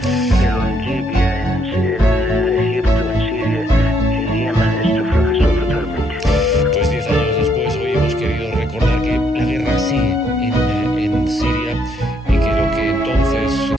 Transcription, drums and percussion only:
0.31 taiko medium
1.16 taiko medium
2.00 taiko medium
2.85 taiko medium
3.70 taiko medium
4.55 taiko mid medium
4.85 taiko high medium
5.12 taiko low medium
5.40 taiko medium
6.25 taiko medium
8.81 taiko medium
12.29 taiko medium
13.15 taiko medium

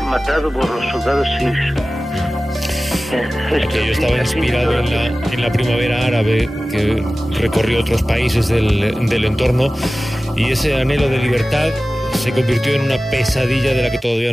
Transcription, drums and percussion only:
0.24 closed hi-hat medium
0.62 snare medium
0.62 closed hi-hat medium
1.01 closed hi-hat medium
1.40 closed hi-hat medium
1.78 kick medium
1.78 closed hi-hat medium
2.17 closed hi-hat medium
2.55 closed hi-hat medium
2.93 snare medium
2.93 closed hi-hat medium
3.31 closed hi-hat medium
3.71 closed hi-hat soft
4.08 kick medium
4.08 closed hi-hat medium
4.48 closed hi-hat medium
4.86 closed hi-hat medium
5.25 snare loud
5.25 closed hi-hat medium
5.63 closed hi-hat medium
6.01 closed hi-hat medium
6.40 kick medium
6.40 closed hi-hat medium
6.78 closed hi-hat medium
7.17 closed hi-hat medium
7.55 snare medium
7.55 closed hi-hat medium
7.93 closed hi-hat medium
8.31 closed hi-hat medium
8.69 kick loud
8.69 closed hi-hat medium
9.07 closed hi-hat medium
9.46 kick medium
9.46 closed hi-hat medium
9.84 snare medium
9.84 closed hi-hat medium
10.23 closed hi-hat medium
10.61 closed hi-hat soft
10.99 kick medium
10.99 closed hi-hat medium
11.37 closed hi-hat medium
11.76 closed hi-hat medium
12.14 snare medium
12.14 closed hi-hat medium
12.52 closed hi-hat medium
12.90 closed hi-hat medium
13.28 kick medium
13.28 closed hi-hat medium
13.67 closed hi-hat medium

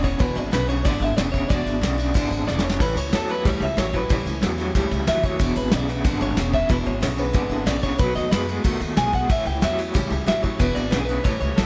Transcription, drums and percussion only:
0.04 kick medium
0.04 ride medium
0.20 kick loud
0.20 ride loud
0.37 ride medium
0.53 snare loud
0.53 ride medium
0.69 ride medium
0.85 kick loud
0.85 snare soft
0.85 ride medium
1.02 ride medium
1.18 snare loud
1.18 ride medium
1.34 kick medium
1.34 ride medium
1.50 kick loud
1.50 ride medium
1.67 ride medium
1.83 snare loud
1.83 ride medium
1.99 ride medium
2.15 kick loud
2.15 ride medium
2.32 ride medium
2.48 snare medium
2.59 snare medium
2.69 snare loud
2.80 kick loud
2.80 ride medium
2.97 ride medium
3.13 snare loud
3.13 ride medium
3.29 ride medium
3.45 kick loud
3.45 snare soft
3.45 ride medium
3.61 ride medium
3.78 snare loud
3.78 ride medium
3.94 kick medium
3.94 ride medium
4.10 kick loud
4.10 ride medium
4.27 ride medium
4.43 snare loud
4.43 ride medium
4.59 ride medium
4.75 kick loud
4.75 ride medium
4.91 ride medium
5.07 snare loud
5.07 ride medium
5.23 kick medium
5.23 ride medium
5.39 kick loud
5.39 ride medium
5.55 ride medium
5.71 snare loud
5.71 ride medium
5.89 ride medium
6.04 kick loud
6.04 snare soft
6.04 ride medium
6.21 ride medium
6.37 snare loud
6.37 ride medium
6.53 kick medium
6.53 ride medium
6.69 kick loud
6.69 ride medium
6.86 ride medium
7.02 snare loud
7.02 ride medium
7.18 ride medium
7.34 kick loud
7.34 snare soft
7.34 ride medium
7.51 ride medium
7.67 snare loud
7.67 ride medium
7.83 kick medium
7.83 ride medium
7.99 kick loud
7.99 ride medium
8.16 ride medium
8.32 snare loud
8.32 ride medium
8.48 ride medium
8.65 kick loud
8.65 ride loud
8.81 ride medium
8.97 snare loud
8.97 ride medium
9.13 kick medium
9.13 ride medium
9.30 kick loud
9.30 ride loud
9.46 ride medium
9.62 snare loud
9.62 ride medium
9.79 ride medium
9.95 kick loud
9.95 ride medium
10.12 ride medium
10.28 snare loud
10.28 ride medium
10.44 kick medium
10.44 ride medium
10.60 kick loud
10.60 ride medium
10.76 ride medium
10.92 snare loud
10.92 ride medium
11.09 ride medium
11.25 kick loud
11.25 snare soft
11.25 ride medium
11.41 ride medium
11.58 snare loud
11.58 ride loud

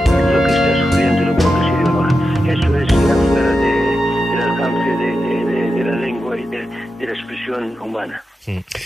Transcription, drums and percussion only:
0.06 kick medium
0.06 closed hi-hat medium
0.49 snare soft
0.49 closed hi-hat soft
0.92 closed hi-hat medium
1.39 snare soft
1.86 high tom medium
2.10 mid tom medium
2.36 mid tom medium
2.62 floor tom medium
2.89 kick medium
2.89 floor tom medium
2.89 open hi-hat medium

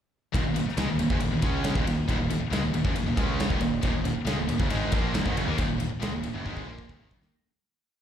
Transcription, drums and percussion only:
0.34 kick loud
0.34 ride loud
0.56 ride medium
0.68 snare soft
0.77 snare loud
0.77 ride loud
0.99 ride medium
1.10 kick loud
1.20 ride loud
1.42 kick loud
1.42 ride medium
1.64 snare loud
1.64 ride loud
1.75 kick loud
1.87 snare soft
1.87 ride medium
2.09 kick loud
2.09 ride medium
2.30 ride medium
2.53 snare loud
2.53 ride loud
2.74 ride medium
2.85 kick loud
2.96 ride loud
3.17 kick loud
3.17 ride medium
3.40 snare loud
3.40 ride medium
3.50 kick loud
3.61 snare soft
3.61 ride medium
3.83 kick loud
3.83 ride medium
4.05 ride medium
4.27 snare loud
4.27 ride loud
4.49 ride medium
4.60 kick loud
4.70 ride loud
4.92 kick loud
4.92 ride medium
5.14 snare loud
5.14 ride loud
5.26 kick loud
5.37 ride medium
5.58 kick loud
5.58 ride loud
5.80 ride medium
6.02 snare loud
6.02 ride loud
6.23 ride medium
6.46 kick medium
6.57 kick medium
6.79 kick medium
6.89 kick medium
7.11 kick medium
7.22 snare medium

